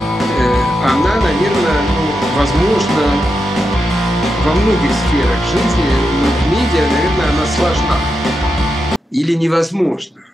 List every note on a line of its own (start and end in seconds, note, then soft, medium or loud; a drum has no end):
0.00 0.17 A1 medium
0.00 0.19 A2 medium
0.00 0.20 E3 loud
0.00 0.20 A3 medium
0.20 0.34 A1 medium
0.20 0.36 A2 medium
0.20 0.36 E3 medium
0.20 0.35 A3 medium
0.20 snare loud
0.20 open hi-hat medium
0.37 0.51 A1 medium
0.37 0.52 A2 medium
0.37 0.53 E3 medium
0.37 0.53 A3 medium
0.37 kick medium
0.53 0.68 A1 medium
0.53 0.86 A2 medium
0.53 0.87 E3 loud
0.53 0.87 A3 loud
0.53 kick loud
0.53 open hi-hat medium
0.71 0.85 A1 medium
0.87 1.15 F1 medium
0.87 1.04 A2 medium
0.87 1.04 E3 medium
0.87 1.03 A3 loud
0.87 snare medium
0.87 open hi-hat soft
1.04 1.21 A2 medium
1.04 1.21 E3 medium
1.04 1.20 A3 medium
1.04 kick medium
1.21 1.49 G1 medium
1.21 1.54 G2 medium
1.21 1.54 D3 medium
1.21 1.55 G3 loud
1.21 1.56 A#3 loud
1.21 1.57 D4 loud
1.21 kick loud
1.21 open hi-hat medium
1.54 1.69 G1 loud
1.54 1.73 G2 medium
1.54 1.73 D3 medium
1.54 1.72 G3 medium
1.54 1.72 A#3 medium
1.54 1.71 D4 medium
1.54 snare loud
1.54 open hi-hat medium
1.71 1.85 G1 medium
1.71 1.88 G2 medium
1.71 1.89 D3 medium
1.71 1.89 G3 medium
1.71 1.90 A#3 medium
1.71 1.91 D4 medium
1.71 kick medium
1.88 2.02 G1 medium
1.88 2.21 G2 medium
1.88 2.22 D3 medium
1.88 2.23 G3 loud
1.88 2.24 A#3 loud
1.88 2.25 D4 loud
1.88 kick loud
1.88 open hi-hat soft
2.05 2.19 G1 medium
2.22 2.36 G1 medium
2.22 2.41 G2 medium
2.22 2.41 D3 medium
2.22 2.40 G3 medium
2.22 2.40 A#3 loud
2.22 2.39 D4 medium
2.22 snare loud
2.22 open hi-hat medium
2.38 2.52 G1 medium
2.38 2.54 G2 medium
2.38 2.55 D3 medium
2.38 2.56 G3 medium
2.38 2.57 A#3 medium
2.38 2.58 D4 medium
2.38 kick medium
2.55 2.69 G1 loud
2.55 2.89 G2 medium
2.55 2.89 D3 medium
2.55 2.90 G3 loud
2.55 2.91 A#3 medium
2.55 2.92 D4 medium
2.55 kick loud
2.55 open hi-hat medium
2.73 2.86 G1 medium
2.89 3.03 G1 medium
2.89 3.07 G2 medium
2.89 3.07 D3 medium
2.89 3.07 G3 medium
2.89 3.07 A#3 medium
2.89 3.07 D4 medium
2.89 snare loud
2.89 open hi-hat medium
3.06 3.19 G1 medium
3.06 3.22 G2 medium
3.06 3.23 D3 medium
3.06 3.23 G3 medium
3.06 3.25 A#3 medium
3.06 3.25 D4 medium
3.06 kick medium
3.23 3.36 G1 medium
3.23 3.55 G2 medium
3.23 3.56 D3 loud
3.23 3.56 G3 loud
3.23 3.58 A#3 medium
3.23 3.58 D4 loud
3.23 kick loud
3.23 open hi-hat medium
3.39 3.53 G1 medium
3.56 3.70 A1 medium
3.56 3.72 G2 medium
3.56 3.72 D3 medium
3.56 3.73 G3 medium
3.56 3.75 A#3 medium
3.56 3.75 D4 medium
3.56 snare loud
3.56 open hi-hat medium
3.73 3.86 A#1 medium
3.73 3.90 A#2 loud
3.73 3.89 D3 medium
3.73 3.90 F3 loud
3.73 3.89 A#3 medium
3.73 3.88 D4 loud
3.73 kick loud
3.89 4.17 A#1 loud
3.89 4.24 A#2 medium
3.89 4.23 D3 medium
3.89 4.23 F3 medium
3.89 4.23 A#3 medium
3.89 4.23 D4 loud
3.89 open hi-hat medium
4.23 4.37 A#1 medium
4.23 4.38 A#2 medium
4.23 4.39 D3 medium
4.23 4.40 F3 medium
4.23 4.40 A#3 medium
4.23 4.41 D4 medium
4.23 snare loud
4.23 open hi-hat medium
4.39 4.53 A#1 medium
4.39 4.56 A#2 medium
4.39 4.56 D3 medium
4.39 4.56 F3 medium
4.39 4.55 A#3 medium
4.39 4.55 D4 medium
4.39 kick medium
4.56 4.70 A#1 medium
4.56 4.91 A#2 medium
4.56 4.90 D3 medium
4.56 4.91 F3 medium
4.56 4.89 A#3 loud
4.56 4.89 D4 loud
4.56 kick loud
4.56 open hi-hat soft
4.73 4.87 A#1 medium
4.89 5.04 A#1 medium
4.89 5.05 A#2 medium
4.89 5.05 D3 medium
4.89 5.07 F3 medium
4.89 5.06 A#3 medium
4.89 5.08 D4 medium
4.89 snare loud
4.89 open hi-hat medium
5.06 5.20 A#1 medium
5.06 5.24 A#2 medium
5.06 5.24 D3 medium
5.06 5.24 F3 medium
5.06 5.22 A#3 medium
5.06 5.22 D4 medium
5.06 kick medium
5.23 5.37 A#1 medium
5.23 5.57 A#2 medium
5.23 5.56 D3 medium
5.23 5.57 F3 medium
5.23 5.56 A#3 loud
5.23 5.56 D4 loud
5.23 kick loud
5.23 open hi-hat medium
5.40 5.54 A#1 medium
5.56 5.70 A#1 medium
5.56 5.72 A#2 medium
5.56 5.72 D3 medium
5.56 5.74 F3 medium
5.56 5.74 A#3 medium
5.56 5.75 D4 medium
5.56 snare loud
5.56 open hi-hat medium
5.73 5.87 A#1 medium
5.73 5.90 A#2 medium
5.73 5.90 D3 medium
5.73 5.90 F3 medium
5.73 5.89 A#3 medium
5.73 5.89 D4 medium
5.73 kick medium
5.90 6.04 A#1 medium
5.90 6.24 A#2 medium
5.90 6.23 D3 medium
5.90 6.24 F3 medium
5.90 6.22 A#3 medium
5.90 6.23 D4 loud
5.90 kick loud
5.90 open hi-hat medium
6.07 6.21 A#1 medium
6.23 6.37 C#2 medium
6.23 6.40 A#2 medium
6.23 6.39 D3 medium
6.23 6.40 F3 medium
6.23 6.40 A#3 medium
6.23 6.41 D4 medium
6.23 snare loud
6.23 open hi-hat soft
6.40 6.54 D2 medium
6.40 6.58 D3 medium
6.40 6.57 A3 medium
6.40 6.56 D4 medium
6.40 6.56 F4 loud
6.40 kick loud
6.56 6.84 D2 medium
6.56 6.91 D3 medium
6.56 6.91 A3 medium
6.56 6.90 D4 medium
6.56 6.89 F4 loud
6.56 open hi-hat medium
6.90 7.04 D2 medium
6.90 7.07 D3 medium
6.90 7.07 A3 medium
6.90 7.08 D4 medium
6.90 7.08 F4 medium
6.90 snare loud
6.90 open hi-hat medium
7.07 7.21 D2 medium
7.07 7.25 D3 medium
7.07 7.25 A3 medium
7.07 7.24 D4 medium
7.07 7.23 F4 medium
7.07 kick medium
7.24 7.38 D2 medium
7.24 7.59 D3 medium
7.24 7.59 A3 medium
7.24 7.58 D4 medium
7.24 7.57 F4 loud
7.24 kick medium
7.24 open hi-hat medium
7.41 7.55 D2 medium
7.57 7.71 D2 medium
7.57 7.73 D3 medium
7.57 7.75 A3 medium
7.57 7.74 D4 medium
7.57 7.75 F4 medium
7.57 snare loud
7.57 open hi-hat soft
7.74 7.88 D2 medium
7.74 7.92 D3 medium
7.74 7.92 A3 medium
7.74 7.91 D4 medium
7.74 7.91 F4 medium
7.74 kick medium
7.91 8.05 D2 medium
7.91 8.27 D3 medium
7.91 8.27 A3 medium
7.91 8.26 D4 medium
7.91 8.25 F4 loud
7.91 kick loud
7.91 open hi-hat medium
8.08 8.22 D2 medium
8.24 8.39 D2 medium
8.24 8.41 D3 medium
8.24 8.42 A3 medium
8.24 8.42 D4 medium
8.24 8.43 F4 loud
8.24 snare loud
8.24 open hi-hat medium
8.41 8.55 D2 medium
8.41 8.60 D3 medium
8.41 8.60 A3 medium
8.41 8.59 D4 medium
8.41 8.58 F4 medium
8.41 kick medium
8.58 8.72 D2 medium
8.58 8.93 D3 medium
8.58 8.93 A3 medium
8.58 8.92 D4 medium
8.58 8.91 F4 loud
8.58 kick loud
8.58 open hi-hat soft
8.74 8.88 D2 medium
8.91 8.96 D2 medium
8.91 8.96 A3 medium
8.91 8.96 D4 medium
8.91 8.96 F4 medium
8.91 snare medium
8.91 open hi-hat medium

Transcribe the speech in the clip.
она, наверное, ну, возможно, во многих сферах жизни, но в медиа, наверное, она сложна или невозможно.